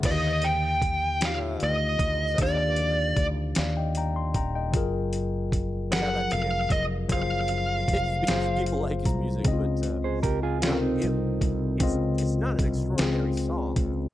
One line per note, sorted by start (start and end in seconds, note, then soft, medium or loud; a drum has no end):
0.02 1.57 D#2 loud
0.02 0.88 D3 medium
0.02 0.88 D#3 medium
0.02 0.11 F4 medium
0.02 0.45 D#5 medium
0.02 kick loud
0.02 closed hi-hat medium
0.02 crash medium
0.06 0.90 F5 medium
0.11 0.92 G4 medium
0.42 1.24 G5 loud
0.42 closed hi-hat medium
0.82 kick loud
0.82 closed hi-hat medium
1.20 2.06 D#4 medium
1.20 2.07 F4 medium
1.20 2.08 G4 medium
1.20 snare loud
1.20 closed hi-hat medium
1.25 1.35 F5 medium
1.25 2.08 F5 medium
1.60 1.97 D2 medium
1.60 2.36 D#5 medium
1.60 closed hi-hat soft
1.99 2.35 D2 medium
1.99 kick medium
1.99 closed hi-hat soft
2.38 3.13 D#2 loud
2.38 3.24 D#3 medium
2.38 3.24 D4 medium
2.38 3.25 G4 medium
2.38 kick loud
2.38 closed hi-hat medium
2.42 3.25 D5 medium
2.42 3.26 F5 medium
2.76 closed hi-hat soft
3.17 3.53 D2 medium
3.17 kick medium
3.17 closed hi-hat soft
3.55 4.32 D#2 medium
3.55 3.76 D5 medium
3.55 3.76 F5 medium
3.55 snare medium
3.55 closed hi-hat medium
3.77 3.96 D#5 medium
3.77 3.95 G5 medium
3.95 4.16 G5 medium
3.95 4.15 A#5 medium
3.95 closed hi-hat medium
4.16 4.34 C6 medium
4.34 4.74 D#1 medium
4.34 4.54 G5 medium
4.34 4.54 A#5 medium
4.34 kick medium
4.34 closed hi-hat soft
4.55 4.92 D#5 medium
4.55 4.92 G5 medium
4.72 6.27 F#1 loud
4.72 5.58 F#3 medium
4.72 5.59 F4 medium
4.72 5.60 G#4 medium
4.72 kick loud
4.72 closed hi-hat medium
4.77 5.61 A#4 medium
5.13 closed hi-hat medium
5.52 kick medium
5.52 closed hi-hat soft
5.91 6.77 F3 medium
5.91 6.76 F#3 medium
5.91 6.78 G#4 medium
5.91 6.33 F#5 loud
5.91 snare loud
5.91 closed hi-hat medium
5.95 6.79 A#4 medium
6.31 6.67 F1 loud
6.31 6.72 F5 loud
6.31 closed hi-hat medium
6.70 7.06 F1 medium
6.70 6.82 D#5 medium
6.70 kick medium
6.70 closed hi-hat soft
7.08 7.84 F#1 medium
7.08 7.94 F#3 medium
7.08 7.94 F4 medium
7.08 7.95 G#4 medium
7.08 kick loud
7.08 closed hi-hat medium
7.12 7.96 C5 medium
7.12 8.64 F5 loud
7.48 closed hi-hat soft
7.88 8.24 F1 medium
7.88 kick medium
7.88 closed hi-hat medium
8.27 9.03 F#1 medium
8.27 9.12 F#3 medium
8.27 9.13 F4 medium
8.27 9.13 G#4 medium
8.27 snare loud
8.27 closed hi-hat medium
8.31 9.14 C5 medium
8.66 9.03 F5 medium
8.66 closed hi-hat soft
9.05 9.41 C2 medium
9.05 9.42 A#5 medium
9.05 kick medium
9.05 closed hi-hat soft
9.43 10.98 C#2 loud
9.43 10.29 C#3 medium
9.43 10.30 C4 medium
9.43 9.52 D#4 medium
9.43 kick loud
9.43 closed hi-hat medium
9.48 10.31 D#5 loud
9.53 10.34 F4 medium
9.83 closed hi-hat medium
10.04 10.23 G#4 medium
10.04 10.22 C5 medium
10.23 10.42 G4 medium
10.23 10.42 A#4 medium
10.23 kick medium
10.23 closed hi-hat soft
10.43 10.61 F4 medium
10.43 10.62 G#4 medium
10.62 11.47 C3 medium
10.62 11.48 C4 medium
10.62 10.81 C#4 medium
10.62 10.81 F4 medium
10.62 11.49 F4 medium
10.62 snare loud
10.62 closed hi-hat medium
10.67 10.71 A4 medium
10.73 11.53 A#4 medium
10.81 11.96 C4 medium
10.81 11.95 D#4 medium
11.02 11.38 C2 medium
11.02 closed hi-hat soft
11.41 11.77 C2 loud
11.41 kick medium
11.41 closed hi-hat medium
11.79 12.55 C#2 loud
11.79 12.65 C#3 medium
11.79 12.65 C4 medium
11.79 12.66 F4 medium
11.79 kick loud
11.79 closed hi-hat medium
11.83 12.67 D#5 loud
12.18 closed hi-hat medium
12.59 12.94 C2 medium
12.59 kick medium
12.59 closed hi-hat soft
12.97 13.73 C#2 loud
12.97 13.82 C#3 medium
12.97 13.83 C4 medium
12.97 13.84 F4 medium
12.97 snare loud
12.97 closed hi-hat medium
13.01 13.84 G#4 medium
13.37 closed hi-hat medium
13.76 14.09 C#2 medium
13.76 kick medium
13.76 closed hi-hat medium